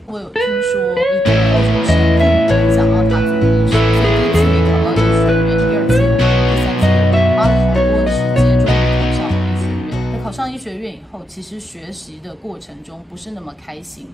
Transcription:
0.36 electric slide guitar B4
0.97 electric slide guitar C#5
1.26 picked electric bass A1, steel-string acoustic guitar A2 E3 B3 C#4 E4, overdriven electric guitar A3
1.56 steel-string acoustic guitar B3 C#4 E4, electric slide guitar B4
1.85 picked electric bass E2, steel-string acoustic guitar E3 B3 C#4 E4, electric slide guitar D#5
2.17 steel-string acoustic guitar B3 C#4 E4, electric slide guitar E5
2.48 picked electric bass A1, steel-string acoustic guitar A2 E3 B3 C#4 E4, electric slide guitar C#5
2.80 steel-string acoustic guitar B3 C#4 E4
3.10 steel-string acoustic guitar E3 B3 C#4 E4, electric slide guitar B4
3.41 picked electric bass A1, steel-string acoustic guitar B3 C#4 E4
3.71 picked electric bass A1, steel-string acoustic guitar A2 E3 B3 C#4 E4, overdriven electric guitar A3, electric slide guitar A4
4.04 steel-string acoustic guitar B3 C#4 E4, electric slide guitar G#4
4.34 picked electric bass E2, steel-string acoustic guitar E3 B3 C#4 E4, electric slide guitar A4
4.65 steel-string acoustic guitar B3 C#4 E4
4.96 picked electric bass A1, steel-string acoustic guitar A2 E3 B3 C#4 E4, electric slide guitar A4
5.26 steel-string acoustic guitar B3 C#4 E4, electric slide guitar B4
5.58 steel-string acoustic guitar E3 B3 C#4 E4
5.89 picked electric bass A#1, steel-string acoustic guitar B3 C#4 E4, electric slide guitar C#5
6.19 picked electric bass B1, steel-string acoustic guitar B2 F#3 B3 D#4 F#4
6.51 steel-string acoustic guitar B3 D#4 F#4
6.81 picked electric bass F#2, steel-string acoustic guitar F#3 B3 D#4, electric slide guitar D#5
6.85 steel-string acoustic guitar F#4
7.13 steel-string acoustic guitar B3 F#4, electric slide guitar E5
7.43 picked electric bass B1, steel-string acoustic guitar B2 F#3 B3 F#4
7.75 steel-string acoustic guitar B3 D#4 F#4, electric slide guitar C#5
8.06 steel-string acoustic guitar F#3 B3 D#4 F#4, electric slide guitar D#5
8.36 picked electric bass B1, steel-string acoustic guitar B3 D#4 F#4, electric slide guitar C#5
8.68 picked electric bass B1, steel-string acoustic guitar B2 F#3 B3 D#4 F#4, electric slide guitar D#5
8.99 steel-string acoustic guitar B3 D#4 F#4
9.29 picked electric bass F#2, steel-string acoustic guitar F#3 B3 D#4 F#4
9.61 steel-string acoustic guitar B3 D#4 F#4
9.92 picked electric bass B1, steel-string acoustic guitar B2 F#3 B3 D#4 F#4
10.25 steel-string acoustic guitar B3 D#4 F#4
10.54 steel-string acoustic guitar F#3 B3 D#4 F#4
10.84 picked electric bass B1, steel-string acoustic guitar B3 D#4 F#4

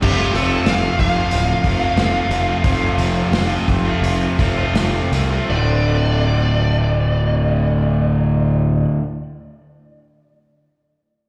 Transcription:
0.02 fingered electric bass F1, overdriven electric guitar F2 C3 F3 A3 C4 F4, lead electric guitar G4, kick, crash
0.19 snare
0.34 fingered electric bass F1, overdriven electric guitar F3 A3 C4 F4, lead electric guitar A4, open hi-hat
0.66 fingered electric bass F1, overdriven electric guitar F2 C3 F3 A3 C4 F4, lead electric guitar F5, snare, open hi-hat
0.82 overdriven electric guitar F3 A3 C4 F4
0.98 fingered electric bass F1, overdriven electric guitar C3 F3 A3 C4 F4, lead electric guitar F5, muted overdriven electric guitar stroke, kick, open hi-hat
1.02 overdriven electric guitar F2
1.15 overdriven electric guitar F3 A3 C4 F4
1.30 fingered electric bass D1, open hi-hat
1.64 fingered electric bass F1, overdriven electric guitar F3 A3 C4 F4, kick, open hi-hat
1.80 overdriven electric guitar F3 A3 C4 F4
1.96 fingered electric bass F1, overdriven electric guitar F2 C3 F3 A3 C4 F4, snare, open hi-hat
2.13 overdriven electric guitar F3 A3 C4 F4
2.29 fingered electric bass F1, overdriven electric guitar F3 A3 C4, open hi-hat
2.34 overdriven electric guitar F4
2.46 overdriven electric guitar F3 A3 C4 F4
2.63 fingered electric bass F1, overdriven electric guitar F2 C3 F3 A3 C4 F4, kick, open hi-hat
2.98 fingered electric bass F1, overdriven electric guitar F3 A3 C4, open hi-hat
3.02 overdriven electric guitar F4
3.31 fingered electric bass F1, overdriven electric guitar F2 C3 F3 A3 C4 F4, snare, open hi-hat
3.49 overdriven electric guitar F3 A3 C4 F4
3.66 fingered electric bass F1, overdriven electric guitar F2 C3 F3 A3 C4 F4, muted overdriven electric guitar stroke, kick, open hi-hat
3.85 overdriven electric guitar F3 A3 C4 F4
4.02 fingered electric bass F1, open hi-hat
4.38 fingered electric bass F1, overdriven electric guitar F3 A3 C4 F4, kick, open hi-hat
4.57 overdriven electric guitar F3 A3 C4 F4
4.74 fingered electric bass F1, overdriven electric guitar F2 C3 F3 A3 C4, snare, open hi-hat
4.78 overdriven electric guitar F4
4.93 overdriven electric guitar F3 A3 C4 F4
5.12 fingered electric bass C2, overdriven electric guitar F3 A3 C4 F4, open hi-hat
5.30 overdriven electric guitar F3 A3 C4 F4
5.49 fingered electric bass D1, overdriven electric guitar D2 A2 A3 C4 F4, lead electric guitar D5
5.53 overdriven electric guitar D3

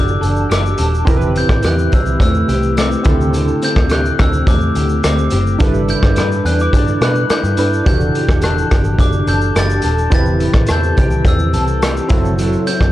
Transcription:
Already playing: picked electric bass F#1, clean electric guitar E3 D4 G4 A4, synth keys D4 F#4 G4 A4, glockenspiel D6
0.08 shaker
0.21 picked electric bass F#1, clean electric guitar A4, closed hi-hat, tambourine, shaker
0.36 shaker
0.50 picked electric bass F#1, clean electric guitar G4, glockenspiel D6, cross-stick, closed hi-hat, tambourine, shaker
0.66 shaker
0.78 picked electric bass D#1, clean electric guitar A4, closed hi-hat, tambourine, shaker
0.94 shaker
1.05 clean electric guitar E3, synth keys C4 E4 G4, kick, closed hi-hat, shaker
1.10 synth keys A#4
1.17 synth keys B4
1.21 shaker
1.35 clean electric guitar C4, glockenspiel G6, closed hi-hat, shaker
1.49 picked electric bass A1, kick, cross-stick, shaker
1.62 picked electric bass E2, clean electric guitar G4, glockenspiel F#6, cross-stick, closed hi-hat, tambourine, shaker
1.79 shaker
1.92 picked electric bass C2, clean electric guitar C4, glockenspiel E6, kick, closed hi-hat, tambourine, shaker
2.06 shaker
2.20 picked electric bass E2, clean electric guitar A3, glockenspiel E6, kick, closed hi-hat, tambourine, shaker
2.34 shaker
2.49 picked electric bass C2, clean electric guitar G4, closed hi-hat, tambourine, shaker
2.63 shaker
2.77 clean electric guitar C4, glockenspiel D6, cross-stick, closed hi-hat, tambourine, shaker
2.92 shaker
3.03 picked electric bass D2, clean electric guitar D3, synth keys C4 E4 G4, kick, closed hi-hat, tambourine, shaker
3.09 synth keys A4
3.21 shaker
3.33 clean electric guitar D3, closed hi-hat, tambourine, shaker
3.48 shaker
3.62 clean electric guitar C4, glockenspiel G6, closed hi-hat, tambourine, shaker
3.76 picked electric bass D2, kick, cross-stick, shaker
3.89 clean electric guitar G4, glockenspiel F#6, cross-stick, closed hi-hat, tambourine, shaker
4.06 shaker
4.19 picked electric bass D2, clean electric guitar C4, glockenspiel E6, kick, cross-stick, closed hi-hat, tambourine, shaker
4.33 shaker
4.47 picked electric bass E2, clean electric guitar A3, glockenspiel D6, kick, closed hi-hat, tambourine, shaker
4.61 shaker
4.75 picked electric bass D2, clean electric guitar G4, closed hi-hat, tambourine, shaker
4.89 shaker
5.04 picked electric bass D2, clean electric guitar C4, glockenspiel D6, cross-stick, closed hi-hat, tambourine, shaker
5.18 shaker
5.30 picked electric bass F#1, clean electric guitar G4, closed hi-hat, tambourine, shaker
5.47 shaker
5.59 picked electric bass G1, clean electric guitar G3, synth keys D4 E4 A4, kick, closed hi-hat, tambourine, shaker
5.64 synth keys B4
5.74 shaker
5.88 clean electric guitar E4, glockenspiel G6, closed hi-hat, tambourine, shaker
6.03 picked electric bass G1, kick, cross-stick, shaker
6.16 picked electric bass G2, clean electric guitar B4, cross-stick, closed hi-hat, tambourine, shaker
6.32 shaker
6.45 picked electric bass E2, clean electric guitar D4, glockenspiel F#6, closed hi-hat, tambourine, shaker
6.59 clean electric guitar E4, glockenspiel D6, shaker
6.73 picked electric bass G2, clean electric guitar D4, kick, closed hi-hat, tambourine, shaker
6.87 shaker
7.01 picked electric bass B2, clean electric guitar B4, glockenspiel F#6, cross-stick, closed hi-hat, tambourine, shaker
7.15 shaker
7.30 clean electric guitar E4, glockenspiel G6, muted picked electric bass stroke, cross-stick, closed hi-hat, tambourine, shaker
7.44 picked electric bass G2, shaker
7.57 picked electric bass G2, synth keys D4 E4 A4 B4, clean electric guitar B4, closed hi-hat, tambourine, shaker
7.73 shaker
7.84 picked electric bass E1, clean electric guitar E3, synth keys D4 F#4 G4, glockenspiel G6, kick, closed hi-hat, shaker
7.89 synth keys A4
8.01 shaker
8.15 clean electric guitar G4, closed hi-hat, shaker
8.29 picked electric bass E1, kick, cross-stick, shaker
8.42 clean electric guitar A4, glockenspiel F#6, cross-stick, closed hi-hat, tambourine, shaker
8.58 shaker
8.71 picked electric bass G1, clean electric guitar G4, kick, cross-stick, closed hi-hat, tambourine, shaker
8.84 shaker
8.99 picked electric bass F#1, clean electric guitar D4, glockenspiel D6, kick, closed hi-hat, tambourine, shaker
9.12 shaker
9.27 picked electric bass F#1, clean electric guitar A4, glockenspiel G6, closed hi-hat, tambourine, shaker
9.41 shaker
9.55 picked electric bass F#1, clean electric guitar G4, glockenspiel A6, cross-stick, closed hi-hat, tambourine, shaker
9.70 shaker
9.82 picked electric bass D#1, clean electric guitar A4, closed hi-hat, tambourine, shaker
9.98 shaker
10.10 picked electric bass E1, clean electric guitar E3, synth keys C4 E4 G4, kick, closed hi-hat, tambourine, shaker
10.15 synth keys B4, glockenspiel A6
10.25 shaker
10.40 clean electric guitar G4, closed hi-hat, shaker
10.54 picked electric bass A1, kick, cross-stick, shaker
10.67 picked electric bass E2, clean electric guitar A4, cross-stick, closed hi-hat, tambourine, shaker
10.72 glockenspiel G6
10.84 shaker
10.97 picked electric bass C2, clean electric guitar G4, kick, closed hi-hat, tambourine, shaker
11.11 shaker
11.25 picked electric bass E2, clean electric guitar C4, glockenspiel E6, kick, closed hi-hat, tambourine, shaker
11.39 shaker
11.53 picked electric bass C2, clean electric guitar A4, closed hi-hat, tambourine, shaker
11.68 shaker
11.82 clean electric guitar G4, cross-stick, closed hi-hat, tambourine, shaker
11.97 shaker
12.08 picked electric bass F#1, clean electric guitar F#3, synth keys C4 E4 F#4, kick, closed hi-hat, tambourine, shaker
12.13 synth keys A4
12.25 shaker
12.38 clean electric guitar F#3, closed hi-hat, tambourine, shaker
12.53 shaker
12.67 clean electric guitar E4, glockenspiel G6, closed hi-hat, tambourine, shaker
12.81 picked electric bass F#1, kick, cross-stick, shaker

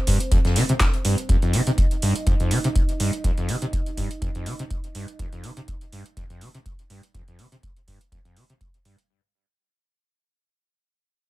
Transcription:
Already playing: analog synth pad C5
0.07 acid bass G2, kick, closed hi-hat, open hi-hat
0.20 closed hi-hat
0.31 acid bass F2, kick, closed hi-hat
0.45 acid bass F2, snare, closed hi-hat
0.56 acid bass C3, snare, closed hi-hat, open hi-hat
0.69 acid bass C3, closed hi-hat
0.80 kick, snare, clap, closed hi-hat
0.94 closed hi-hat
1.05 acid bass G2, closed hi-hat, open hi-hat
1.18 closed hi-hat
1.29 acid bass F2, analog synth pad D#5, kick, closed hi-hat
1.42 acid bass F2, closed hi-hat
1.53 acid bass C3, open hi-hat
1.67 acid bass C3, closed hi-hat
1.78 kick, closed hi-hat
1.91 closed hi-hat
2.02 acid bass G2, open hi-hat
2.16 closed hi-hat
2.27 acid bass F2, kick, closed hi-hat
2.40 acid bass F2, closed hi-hat
2.51 acid bass C3, open hi-hat
2.64 acid bass C3, closed hi-hat
2.75 kick, closed hi-hat
2.89 closed hi-hat
3.00 acid bass G2, open hi-hat
3.13 closed hi-hat
3.24 acid bass F2, kick, closed hi-hat
3.38 acid bass F2, closed hi-hat
3.49 acid bass C3, open hi-hat
3.62 acid bass C3, closed hi-hat
3.73 kick, closed hi-hat
3.86 closed hi-hat
3.97 acid bass G2, kick, open hi-hat
4.11 closed hi-hat
4.22 acid bass F2, kick, closed hi-hat
4.35 acid bass F2, closed hi-hat
4.46 acid bass C3, open hi-hat
4.59 acid bass C3, closed hi-hat
4.70 kick, closed hi-hat
4.84 closed hi-hat
4.95 acid bass G2, open hi-hat
5.08 closed hi-hat
5.19 acid bass F2, kick, closed hi-hat
5.33 acid bass F2, closed hi-hat
5.44 acid bass C3, open hi-hat
5.57 acid bass C3, closed hi-hat
5.68 kick, closed hi-hat
5.81 closed hi-hat
5.92 acid bass G2, open hi-hat
6.06 closed hi-hat
6.17 acid bass F2, kick, closed hi-hat
6.30 acid bass F2, closed hi-hat
6.41 acid bass C3, open hi-hat
6.54 acid bass C3, closed hi-hat
6.66 kick, closed hi-hat
6.79 closed hi-hat
6.90 acid bass G2, open hi-hat
7.03 closed hi-hat
7.14 acid bass F2, kick, closed hi-hat
7.28 acid bass F2, closed hi-hat
7.39 acid bass C3, open hi-hat
7.52 acid bass C3, closed hi-hat
7.63 kick, closed hi-hat
7.77 closed hi-hat
7.88 acid bass G2, kick, open hi-hat
8.01 closed hi-hat
8.12 acid bass F2, kick, closed hi-hat
8.25 acid bass F2, closed hi-hat
8.36 acid bass C3, open hi-hat
8.50 acid bass C3, closed hi-hat
8.61 kick, closed hi-hat
8.74 closed hi-hat
8.85 acid bass G2, open hi-hat
8.98 closed hi-hat

